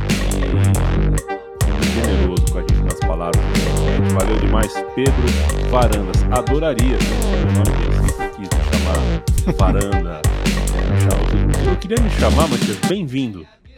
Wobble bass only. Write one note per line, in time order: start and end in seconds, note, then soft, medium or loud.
0.53 0.73 G2 loud
0.96 1.16 G1 loud
2.69 2.89 G1 loud
3.98 4.18 G2 loud
4.41 4.61 G1 loud
6.14 6.34 G1 loud
7.44 7.64 G2 loud
7.87 8.07 G1 loud
9.59 9.79 G1 loud
10.89 11.09 G2 loud
11.32 11.52 G1 loud